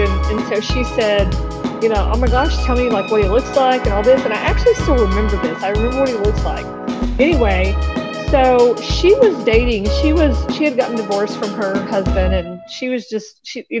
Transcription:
Already playing: sub bass C#2, trumpet section D#4 G#4, string section G#4 C#5 B5, violin section C#6
0.05 tonewheel organ E3 C#4 D#4 G#4, closed hi-hat
0.23 closed hi-hat
0.38 cross-stick, snare
0.55 closed hi-hat
0.69 tonewheel organ E3 C#4 D#4 G#4, violin section D#6, kick, closed hi-hat
0.86 closed hi-hat
1.01 closed hi-hat
1.19 kick, closed hi-hat
1.32 kick, closed hi-hat
1.51 closed hi-hat
1.64 cross-stick, snare
1.81 closed hi-hat
1.94 sub bass B1, tonewheel organ F#3 B3 D#4 G#4, string section F#5 B5, closed hi-hat
2.14 closed hi-hat
2.26 tonewheel organ F#3 B3 D#4 G#4, violin section F#6, kick, closed hi-hat
2.45 closed hi-hat
2.57 tonewheel organ F#3 B3 D#4 G#4, violin section D#6, closed hi-hat
2.76 closed hi-hat
2.91 cross-stick, snare
3.08 closed hi-hat
3.22 trumpet section G#3 F#4 B4, kick, closed hi-hat
3.39 closed hi-hat
3.53 closed hi-hat
3.72 closed hi-hat
3.85 kick, closed hi-hat
4.04 closed hi-hat
4.17 cross-stick, snare
4.34 closed hi-hat
4.48 sub bass G#1, kick, closed hi-hat
4.66 closed hi-hat
4.77 sub bass B1, tonewheel organ F#3 B3 D#4 G#4, violin section C#6, kick, closed hi-hat
4.98 closed hi-hat
5.10 tonewheel organ F#3 B3 D#4 G#4, closed hi-hat
5.29 closed hi-hat
5.43 cross-stick, snare
5.61 closed hi-hat
5.73 tonewheel organ F#3 B3 D#4 G#4, violin section D#6, kick, closed hi-hat
5.92 closed hi-hat
6.06 closed hi-hat
6.24 kick, closed hi-hat
6.38 kick, closed hi-hat
6.56 closed hi-hat
6.88 snare
7.01 sub bass F#1, snare
7.19 snare
7.30 sub bass C#2, tonewheel organ E3 C#4 D#4 G#4, violin section E5, kick, closed hi-hat
7.50 closed hi-hat
7.63 tonewheel organ E3 C#4 D#4 G#4, violin section D#5, closed hi-hat
7.82 closed hi-hat
7.96 cross-stick, snare
8.13 closed hi-hat
8.28 kick, closed hi-hat
8.44 closed hi-hat
8.59 closed hi-hat
8.77 closed hi-hat
8.90 kick, closed hi-hat
9.09 closed hi-hat
9.22 cross-stick, snare
9.40 closed hi-hat
9.53 sub bass F#1, kick, closed hi-hat
9.72 closed hi-hat
9.85 sub bass C#2, tonewheel organ E3 C#4 D#4 G#4, violin section C#5, closed hi-hat
10.03 closed hi-hat
10.13 tonewheel organ E3 C#4 D#4 G#4, closed hi-hat
10.34 closed hi-hat
10.49 cross-stick, snare
10.66 closed hi-hat
10.79 tonewheel organ E3 C#4 D#4 G#4, violin section D#5, closed hi-hat
10.97 closed hi-hat
11.11 closed hi-hat
11.29 snare, closed hi-hat
11.43 closed hi-hat
11.62 closed hi-hat
11.75 cross-stick, snare
11.92 closed hi-hat
12.05 sub bass C#2, tonewheel organ E3 C#4 D#4 G#4, violin section E5, kick, snare

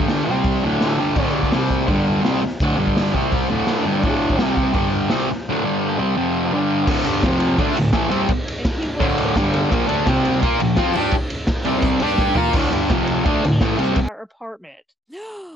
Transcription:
Already playing: distorted electric guitar G2 D3 G3
0.08 snare, open hi-hat
0.29 distorted electric guitar C3 G3 C4
0.44 kick, open hi-hat
0.64 distorted electric guitar D2 A2 D3
0.81 snare, open hi-hat
1.00 distorted electric guitar G2 D3 G3
1.16 distorted electric guitar D2 A2 D3, kick, crash
1.43 kick
1.52 distorted electric guitar C3 G3 C4, snare, open hi-hat
1.70 kick
1.88 distorted electric guitar G2 D3 G3, kick, open hi-hat
2.23 distorted electric guitar C3 G3 C4, snare, open hi-hat
2.43 muted distorted electric guitar stroke
2.60 distorted electric guitar D2 A2 D3, kick, open hi-hat
2.77 distorted electric guitar G2 D3 G3
2.87 kick
2.97 snare, open hi-hat
3.14 distorted electric guitar C3 G3 C4, kick
3.32 kick, open hi-hat
3.50 distorted electric guitar D2 A2 D3
3.67 snare, open hi-hat
3.86 distorted electric guitar G2 D3 G3
4.03 distorted electric guitar D2 A2 D3, kick, open hi-hat
4.30 kick
4.38 distorted electric guitar C3 G3 C4, snare, open hi-hat
4.57 kick
4.74 distorted electric guitar G2 D3 G3, kick, open hi-hat
5.10 distorted electric guitar C3 G3 C4, snare, open hi-hat
5.31 muted distorted electric guitar stroke
5.49 distorted electric guitar D2 A2 D3
5.64 distorted electric guitar G2 D3 G3
5.98 distorted electric guitar C3 G3 C4
6.17 distorted electric guitar F2 C3 F3
6.53 distorted electric guitar G2 D3 G3
6.87 distorted electric guitar D2 A2 D3, kick, crash
7.04 distorted electric guitar G2 D3 G3, ride
7.23 distorted electric guitar F2 C3 F3, kick, snare, ride
7.40 ride
7.58 distorted electric guitar D3 A3 D4, kick, ride
7.77 distorted electric guitar D2 A2, ride
7.93 distorted electric guitar A2 E3 A3, kick, snare, ride
8.10 distorted electric guitar C3 G3 C4, ride
8.29 kick, ride
8.48 ride
8.65 kick, snare, ride
8.82 ride
8.99 distorted electric guitar D2 A2 D3, kick, ride
9.18 ride
9.36 distorted electric guitar G2 D3 G3, kick, snare, ride
9.54 ride
9.71 distorted electric guitar A#2 F3 A#3, kick, ride
9.88 distorted electric guitar D3 A3 D4, ride
10.06 distorted electric guitar C3 G3 C4, kick, snare, ride
10.25 ride
10.42 distorted electric guitar A#3 F4 A#4, kick, ride
10.60 distorted electric guitar A#2 F3, ride
10.76 distorted electric guitar F3 C4 F4, kick, snare, ride
10.95 distorted electric guitar G3 D4 G4, ride
11.11 kick, ride
11.30 ride
11.47 kick, snare, ride
11.65 distorted electric guitar C3 G3 C4, ride
11.82 kick, ride
12.00 distorted electric guitar G3 D4 G4, ride
12.18 kick, snare
12.35 distorted electric guitar A#3 F4 A#4, floor tom
12.53 distorted electric guitar D2 A2 D3, kick, crash
12.71 distorted electric guitar G2 D3 G3, ride
12.90 distorted electric guitar F2 C3 F3, kick, snare, ride
13.07 ride
13.25 distorted electric guitar D3 A3 D4, kick, ride
13.45 distorted electric guitar D2 A2, ride
13.61 distorted electric guitar A2 E3 A3, kick, snare, ride
13.79 distorted electric guitar C3 G3 C4, ride
13.96 kick, ride

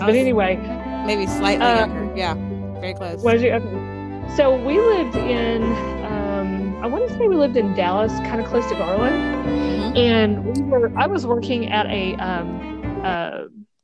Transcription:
Already playing: grand piano G2 B3 G4 D5 G5, cello A3, violin D4
0.09 grand piano B4
0.20 cello G3, grand piano G4
0.32 grand piano C2, cello A3, violin E4
0.44 grand piano A3
0.56 grand piano A4
0.68 cello B3, grand piano E5
0.80 cello C4, violin A4, grand piano A5
0.91 grand piano E5
1.03 grand piano A4
1.15 grand piano E4
1.26 grand piano B1, cello D4, violin G4
1.39 grand piano B3
1.52 grand piano G4
1.64 cello C4, grand piano D5
1.73 grand piano D2, cello B3, violin F#4
1.88 grand piano C4
2.00 grand piano F#4
2.12 cello A3, grand piano D5
2.23 grand piano G2, cello G3, violin B4
2.38 grand piano B3
2.50 grand piano G4
2.62 grand piano D5
2.75 violin B4, grand piano G5
2.86 grand piano D5
3.00 grand piano B4, violin D5
3.12 grand piano G4
3.24 grand piano G1 G2, cello B3, violin D5
3.49 violin B4
3.74 grand piano B3 D4 G4, cello D4, violin A4
4.10 violin G4
4.20 grand piano C2 C3, cello E4, violin A4
4.57 violin B4
4.67 grand piano A3 E4 A4, violin C5
5.13 grand piano B1 B2 B3 D4 G4, cello G4, violin E5
5.36 violin D5
5.60 grand piano C2 C3 A3 E4 G4, cello E4, violin C5
5.98 violin B4
6.09 grand piano D2 D3, cello F#4, violin A4
6.59 grand piano A3 D4 F#4, violin B4
6.72 violin C5
6.84 violin D5
6.96 violin E5
7.07 grand piano G1 G2, violin D5
7.32 violin B4
7.56 grand piano B3 D4 G4, cello D4, violin A4
7.93 violin G4
8.04 grand piano C2 C3, cello C4, violin A4
8.40 violin B4
8.50 grand piano A3 E4 A4, cello E4, violin C5
8.73 violin E5
8.96 grand piano B1 B2 B3 D4 G4, cello D4, violin D5
9.33 violin C5
9.45 grand piano D2 D3 C4 D4 F#4, cello D4, violin B4
9.83 violin A4
9.94 grand piano G1 G2, cello B3, violin G4
10.43 grand piano B3 D4 G4, cello D4
10.68 cello B3
10.93 grand piano G2, cello D4
11.05 grand piano G4
11.17 grand piano A#3, cello A#3
11.30 grand piano D4
11.41 cello A3, violin D4, grand piano G4
11.54 grand piano A#3
11.66 grand piano D4
11.76 cello G3, grand piano G4
11.88 grand piano C2, cello A3, violin F4
12.01 grand piano A4
12.13 grand piano A3
12.24 cello A#3, grand piano D#4
12.36 cello C4, violin D#4, grand piano A4
12.47 grand piano A3
12.60 grand piano D#4, cello D#4
12.72 grand piano A4
12.83 grand piano A#1, cello D4, violin G4
12.96 grand piano G4
13.07 grand piano A#3, cello D#4

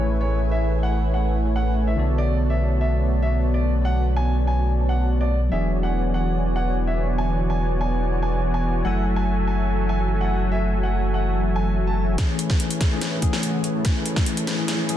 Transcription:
Already playing: sub bass A1, tine electric piano E3 A3 C#4 G#4, supersaw synth A3 E4 B4 C#5 G#5, ambient pad A3 E4 G#4, impact
0.21 grand piano C#5
0.51 grand piano E5
0.83 grand piano F#5
1.14 grand piano F#5
1.56 grand piano F#5
1.87 grand piano E5
1.95 sub bass B1, tine electric piano D3 B3 A4, ambient pad B3, supersaw synth B3 F#4 C#5 D5 A5
2.18 grand piano D5
2.50 grand piano E5
2.81 grand piano E5
3.22 grand piano E5
3.54 grand piano D5
3.85 grand piano F#5
4.16 grand piano G#5
4.47 grand piano G#5
4.89 grand piano F#5
5.21 grand piano D5
5.49 sub bass E1, ambient pad D3 F#4, supersaw synth E3 B3 F#4 C#5 D5 G#5, tine electric piano F#3 D4, grand piano E5
5.53 tine electric piano G#4
5.83 grand piano F#5
6.14 grand piano F#5
6.56 grand piano F#5
6.87 grand piano E5
7.18 grand piano G#5
7.50 grand piano G#5
7.81 grand piano G#5
8.22 grand piano G#5
8.54 grand piano G#5
8.83 sub bass F#1, ambient pad E3 A3, tine electric piano F#3 A3 E4, supersaw synth F#3 F#4 A4 E5 G#5, grand piano F#5
8.87 tine electric piano G#5
9.16 grand piano G#5
9.47 grand piano G#5
9.89 grand piano G#5
10.21 grand piano F#5
10.52 grand piano E5
10.83 grand piano F#5
11.14 grand piano F#5
11.56 grand piano G#5
11.87 grand piano A5
12.16 tine electric piano E3 A3 C#4 G#4, ambient pad E3 A3 E4, supersaw synth A3 E4 B4 C#5 G#5, kick, snare, closed hi-hat, riser
12.39 closed hi-hat
12.50 kick, snare
12.60 closed hi-hat
12.71 closed hi-hat
12.81 supersaw synth A3 E4 B4 C#5 G#5, kick, snare, closed hi-hat
12.91 tine electric piano E3 A3 C#4 G#4
13.01 snare, closed hi-hat
13.22 tine electric piano E3 A3 C#4 G#4, supersaw synth A3 E4 B4 C#5 F#5, kick, closed hi-hat
13.33 snare
13.43 closed hi-hat
13.64 supersaw synth A3 E4 B4 C#5 G#5, closed hi-hat
13.75 supersaw synth A3 E4 B4 C#5 A5
13.83 tine electric piano E3 A3 C#4, kick, snare, closed hi-hat
14.06 closed hi-hat
14.16 kick, snare
14.26 closed hi-hat
14.37 closed hi-hat
14.47 supersaw synth A3 E4 B4 C#5 B5, snare, closed hi-hat
14.57 tine electric piano E3 A3 C#4 G#4
14.68 snare, closed hi-hat
14.88 tine electric piano E3 A3 C#4 G#4, supersaw synth A3 E4 B4 C#5 G#5, closed hi-hat

